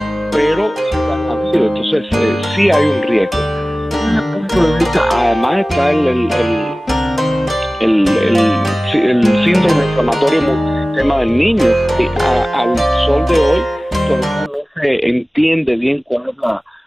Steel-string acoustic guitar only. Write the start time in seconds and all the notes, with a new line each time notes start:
Already playing: G#3
0.32 D#4 G#4 C5
0.93 D#3
1.53 G#3 D#4 C5
2.12 A#3
2.73 D4 G4 A#4
3.33 D3
3.92 D4 G4 A#4
4.52 A#3
5.11 F4 A#4 D5
5.70 F3
6.29 F4 A#4 D5
6.87 C4
7.47 G4 C5 D5
8.07 G3
8.64 G4 C5
9.22 G#3
9.81 G#4 C5 D#5
10.41 D#3
10.99 G#4 C5 D#5
11.57 F3
12.16 F4 G#4 C5
12.75 C3
13.33 F4 G#4 C5
13.92 G3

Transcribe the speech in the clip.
pero sí han habido, entonces eh, sí hay un riesgo. Desde el punto de vista, además está el, el, el, el, síndrome inflamatorio multisistema del niño, que al sol de hoy todavía no se entiende bien cuál es la,